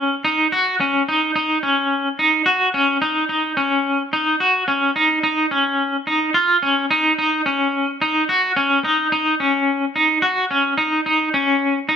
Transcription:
Already playing: C#4
0.25 D#4
0.52 F#4
0.80 C#4
1.08 D#4
1.36 D#4
1.63 C#4
2.19 D#4
2.46 F#4
2.74 C#4
3.02 D#4
3.29 D#4
3.57 C#4
4.13 D#4
4.40 F#4
4.68 C#4
4.96 D#4
5.23 D#4
5.51 C#4
6.07 D#4
6.34 F4
6.63 C#4
6.91 D#4
7.19 D#4
7.46 C#4
8.02 D#4
8.29 F#4
8.56 C#4
8.84 D#4
9.12 D#4
9.40 C#4
9.96 D#4
10.22 F#4
10.51 C#4
10.78 D#4
11.06 D#4
11.34 C#4
11.89 D#4

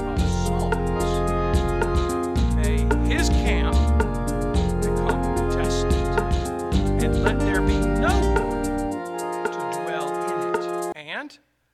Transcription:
Already playing: D1 G2 G3 A#3 D4 G4 A#4 F5
0.17 F1 F2 F3, kick, cabasa
0.32 cabasa
0.45 G#3 F4, cabasa
0.59 cabasa
0.72 C4, cross-stick, cabasa
0.76 G#4
0.86 cabasa
0.95 F1 D#5
1.00 F4, cabasa
1.14 cabasa
1.27 G#3, cabasa
1.54 F4, kick, cabasa
1.68 cabasa
1.81 G#3, cross-stick, cabasa
1.95 kick, cabasa
2.09 C4, cabasa
2.23 cabasa
2.35 A#1 A#2 A#3, kick, cabasa
2.51 cabasa
2.63 G#3, cabasa
2.78 cabasa
2.91 D4, cross-stick, cabasa
3.05 cabasa
3.18 A#1 F4, cabasa
3.31 D5, kick, cabasa
3.45 G#3, cabasa
3.72 D2 F4, kick, cabasa
3.87 cabasa
3.99 F1 G#3, cross-stick, cabasa
4.14 cabasa
4.27 D4, cabasa
4.41 cabasa
4.54 F1 F2 F3, kick, cabasa
4.69 cabasa
4.81 G#3, cabasa
4.96 cabasa
5.08 C4, cross-stick, cabasa
5.23 cabasa
5.36 F1 F4, cabasa
5.48 D#5, cabasa
5.63 G#3, cabasa
5.90 F4, kick, cabasa
6.05 cabasa
6.18 G#3, cross-stick, cabasa
6.31 kick, cabasa
6.45 C4, cabasa
6.59 cabasa
6.72 G1 G2 G3, kick, cabasa
6.84 G4 F5, cabasa
6.99 A#3, cabasa
7.13 kick, cabasa
7.26 C4, cross-stick, cabasa
7.38 D4 A#4, cabasa
7.54 G1 G4, cabasa
7.67 kick, cabasa
7.81 A#3, cabasa
7.96 cabasa
8.08 A#1 F4, kick, cabasa
8.22 G4, cabasa
8.36 D1 A#3, cross-stick, cabasa
8.51 cabasa
8.63 D4, cabasa
8.78 cabasa
8.90 F3, cabasa
8.99 F4
9.05 cabasa
9.13 G#4
9.19 D#5, cabasa
9.32 cabasa
9.45 cross-stick, cabasa
9.60 cabasa
9.73 cabasa
9.87 cabasa
10.00 cabasa
10.07 cabasa
10.14 cabasa
10.21 cabasa
10.28 cabasa
10.41 cabasa
10.54 cross-stick, cabasa
10.69 cabasa
10.73 cabasa
10.78 cabasa
10.82 cabasa
10.87 cabasa

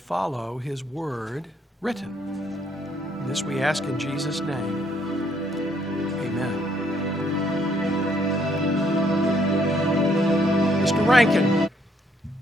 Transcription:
1.80 G3 B3 B4
2.01 D4
2.35 E5
2.80 E4
3.59 B4
6.75 E5

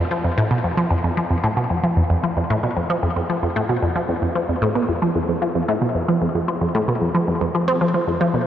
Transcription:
0.11 F3
0.24 F2
0.38 A2
0.51 B2
0.64 F2
0.77 F3
0.91 F2
1.04 F2
1.17 F3
1.30 F2
1.44 A2
1.57 B2
1.70 F2
1.84 F3
1.97 F2
2.10 F2
2.23 F3
2.37 F2
2.50 A2
2.63 B2
2.77 F2
2.90 F3
3.03 F2
3.16 F2
3.30 F3
3.43 F2
3.56 A2
3.69 B2
3.83 F2
3.96 F3
4.09 F2
4.22 F2
4.36 F3
4.49 F2
4.62 A2
4.76 B2
4.89 F2
5.02 F3
5.16 F2
5.29 F2
5.42 F3
5.55 F2
5.68 A2
5.82 B2
5.95 F2
6.08 F3
6.22 F2
6.35 F2
6.48 F3
6.61 F2
6.75 A2
6.88 B2
7.01 F2
7.14 F3
7.28 F2
7.41 F2
7.54 F3
7.68 C4
7.81 F3
7.94 F3
8.07 F2
8.21 F3
8.34 B2

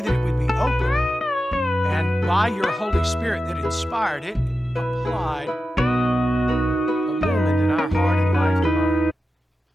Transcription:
0.06 B1 D#4 F#4 A4 B4
0.49 A4
0.67 B4
0.79 D#4 F#4 A4 B4 D#5
1.21 C#5
1.51 F#2 C5
1.70 B4
1.91 D#4 F#4 B4
2.22 D#4 F#4 A4 B4
2.63 D#4 F#4 B4 D#5
2.78 E5
2.93 E2 E4 G#4 B4
3.63 E4 G#4 B4
4.35 B1
4.75 E4 B4
5.05 D#4 E4 G#4 B4
5.47 D#4 E4 B4
5.77 B1 B3 D#4 F#4 A#4 B4 D#5
6.48 D#4 F#4 A#4 B4
6.88 D#4 F#4 B4
7.21 F#2 D#4 B4
7.78 C#4 A#4
7.91 F#2 D#4 F#4 B4
8.32 C#4 D#4 F#4 A#4
8.62 E2 E4 G#4 B4
8.67 D#4

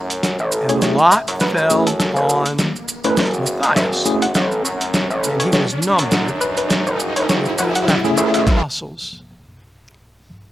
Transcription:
Already playing: F#2, riser
0.10 closed hi-hat, maracas
0.23 snare, closed hi-hat, maracas
0.39 A1, maracas
0.52 maracas
0.69 A3 C#4 E4 G#4 C#5, closed hi-hat, maracas
0.81 C#5, snare, closed hi-hat, maracas
0.98 maracas
1.12 E5, maracas
1.27 F#2, closed hi-hat, maracas
1.40 B4, snare, closed hi-hat, maracas
1.58 B4, maracas
1.70 A3 C#4 E4 G#4, maracas
1.87 A4, closed hi-hat, maracas
2.00 A4, snare, closed hi-hat, maracas
2.16 F#1, maracas
2.29 maracas
2.46 closed hi-hat, maracas
2.59 snare, closed hi-hat, maracas
2.76 maracas
2.88 maracas
3.04 F#1 A3 C#4 E4 B4, closed hi-hat, maracas
3.17 F#1, snare, closed hi-hat, maracas
3.20 closed hi-hat
3.23 closed hi-hat
3.26 closed hi-hat
3.31 closed hi-hat, maracas
3.46 maracas
3.63 B1, closed hi-hat, maracas
3.76 F#1 E5, snare, closed hi-hat, maracas
3.93 maracas
4.05 A3 C#4 E4 G#4, maracas
4.22 F#5, closed hi-hat, maracas
4.35 F#5, snare, closed hi-hat, maracas
4.51 maracas
4.64 F#2, maracas
4.81 closed hi-hat, maracas
4.94 snare, closed hi-hat, maracas
5.10 A1, maracas
5.24 maracas
5.40 C#5, closed hi-hat, maracas
5.52 C#5, snare, closed hi-hat, maracas
5.70 maracas
5.82 maracas
5.98 F#2, closed hi-hat, maracas
6.11 snare, closed hi-hat, maracas
6.28 maracas
6.41 B4, maracas
6.57 B4, closed hi-hat, maracas
6.70 snare, closed hi-hat, maracas
6.87 F#1, maracas
7.00 maracas
7.16 F#1 C#5, closed hi-hat, maracas
7.29 C#5, snare, closed hi-hat, maracas
7.45 maracas
7.58 F#1 F#5, maracas
7.75 F#5, closed hi-hat, maracas
7.88 snare, closed hi-hat, maracas
8.04 A3 C#4 E4 G#4, maracas
8.17 F#1 A3 C#4 E4 G#4 E5, maracas
8.34 B1 E5, closed hi-hat, maracas
8.47 E5, kick, snare, closed hi-hat, maracas

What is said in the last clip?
And the lot fell on Matthias, and he was numbered with the 11 apostles.